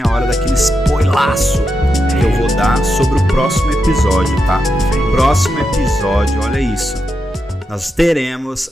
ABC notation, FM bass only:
X:1
M:4/4
L:1/16
Q:"Swing 16ths" 1/4=111
K:F#m
V:1 name="FM bass" clef=bass
F,,,3 F,,,3 z F,, z2 F,,,3 C,,3 | F,,,3 F,,,3 z F,, z2 F,,,3 C,,3 | F,,,3 F,,,3 z F,, z2 F,,,3 C,,3 | F,,,3 F,,,3 z F,, z2 F,,,3 F,,,3 |]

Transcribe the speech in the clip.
a hora daquele spoilaço que eu vou dar sobre o próximo episódio, tá? Vem. Próximo episódio, olha isso. Nós teremos